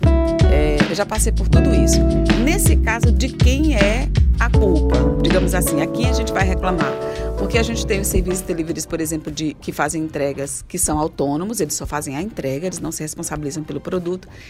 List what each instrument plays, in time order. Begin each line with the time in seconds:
Already playing: reed electric piano D3 F#3 A3 E4 F#4 C#5
0.03 nylon-string guitar E4, kick, shaker
0.26 sub bass F#1, shaker
0.39 sub bass F#1, kick, closed hi-hat, shaker
0.43 nylon-string guitar F#4
0.77 finger snap, snare, tambourine, shaker
1.00 shaker
1.15 sub bass A1, closed hi-hat, shaker
1.37 shaker
1.51 sub bass B1, reed electric piano D3 F#3 A3, kick, shaker
1.56 reed electric piano C#4 F#4, nylon-string guitar E4
1.74 shaker
1.93 closed hi-hat, shaker
2.10 sub bass A1, shaker
2.26 sub bass F#1, finger snap, shaker
2.30 snare, tambourine
2.50 shaker
2.66 kick, closed hi-hat, shaker
3.03 kick, shaker
3.27 shaker
3.40 sub bass B1, kick, closed hi-hat, shaker
3.63 sub bass A1, shaker
3.78 sub bass G1, finger snap, snare, tambourine, shaker
4.01 shaker
4.15 sub bass A1, kick, closed hi-hat, shaker
4.38 shaker
4.54 sub bass B1, reed electric piano C#4 A4, kick, shaker
4.75 shaker
4.92 reed electric piano D3 E3 A3 C#4 D4 B4, closed hi-hat, shaker
5.14 sub bass G1
5.26 sub bass A1, finger snap, shaker
5.31 snare
5.51 shaker
5.67 reed electric piano E4 C#5, closed hi-hat, shaker
6.04 reed electric piano A4 E5, kick, shaker
6.27 sub bass F#1, shaker
6.40 sub bass F#1, kick, closed hi-hat, shaker
6.63 reed electric piano F#4 D5
6.78 reed electric piano A4 E5, finger snap, snare, shaker
7.01 shaker
7.16 sub bass A1, closed hi-hat, shaker
7.38 reed electric piano D4 B4, shaker
7.54 sub bass B1, reed electric piano C#3 D3 E3 A3 E4 C#5, kick
7.94 closed hi-hat
8.14 sub bass A1
8.28 sub bass F#1, reed electric piano F#4 D5, finger snap, snare
8.68 closed hi-hat
9.04 kick
9.27 sub bass B1
9.39 sub bass B1, kick, closed hi-hat
9.81 finger snap, snare
10.15 sub bass A1, kick, closed hi-hat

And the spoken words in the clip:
É, eu já passei por tudo isso. Nesse caso, de quem é a culpa? Digamos assim, a quem a gente vai reclamar? Porque a gente tem os serviços de deliveries, por exemplo, de, que fazem entregas que são autônomos, eles só fazem a entrega, eles não se responsabilizam pelo produto.